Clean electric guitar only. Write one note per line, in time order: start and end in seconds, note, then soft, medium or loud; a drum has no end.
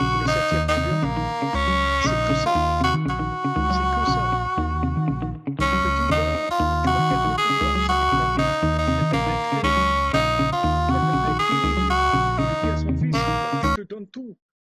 0.00 0.15 C#3 medium
0.26 0.40 C#3 medium
0.51 0.66 D#3 medium
0.77 0.92 C3 medium
1.02 1.11 C#3 medium
1.17 1.31 D#3 medium
1.42 1.48 C#3 medium
1.53 muted clean electric guitar stroke medium
1.68 1.82 F#3 medium
2.04 2.19 C#3 medium
2.30 2.44 C#3 medium
2.56 2.70 D#3 medium
2.81 2.95 C3 medium
3.06 3.14 C#3 medium
3.19 3.34 D#3 medium
3.44 3.51 C#3 medium
3.56 3.64 D#3 medium
3.70 3.85 F#3 medium
4.07 4.22 C#3 medium
4.32 muted clean electric guitar stroke medium
4.58 4.73 D#3 medium
4.83 4.98 C3 medium
5.08 5.16 C#3 medium
5.22 5.37 D#3 medium
5.47 5.54 C#3 medium
5.59 5.67 D#3 medium
5.73 5.87 F#3 medium
6.09 6.24 C#3 medium
6.35 muted clean electric guitar stroke medium
6.60 6.74 D#3 medium
6.85 6.99 C3 medium
7.11 7.19 C#3 medium
7.25 7.39 D#3 medium
7.50 7.56 C#3 medium
7.61 7.69 D#3 medium
7.75 7.90 F#3 medium
8.12 8.27 C#3 medium
8.37 8.52 C#3 medium
8.63 8.77 D#3 medium
8.88 9.02 C3 medium
9.13 9.21 C#3 medium
9.26 9.41 D#3 medium
9.52 9.58 C#3 medium
9.64 9.71 D#3 medium
9.77 9.91 F#3 medium
10.13 10.28 C#3 medium
10.39 10.53 C#3 medium
10.64 10.78 D#3 medium
10.89 11.03 C3 medium
11.13 11.21 C#3 medium
11.28 11.42 D#3 medium
11.52 11.58 C#3 medium
11.64 11.72 D#3 medium
11.77 11.91 F#3 medium
12.13 12.28 C#3 medium
12.39 12.53 C#3 medium
12.64 12.78 D#3 medium
12.89 13.03 C3 medium
13.14 13.22 C#3 medium
13.28 13.42 D#3 medium
13.53 13.59 C#3 medium
13.64 13.72 D#3 medium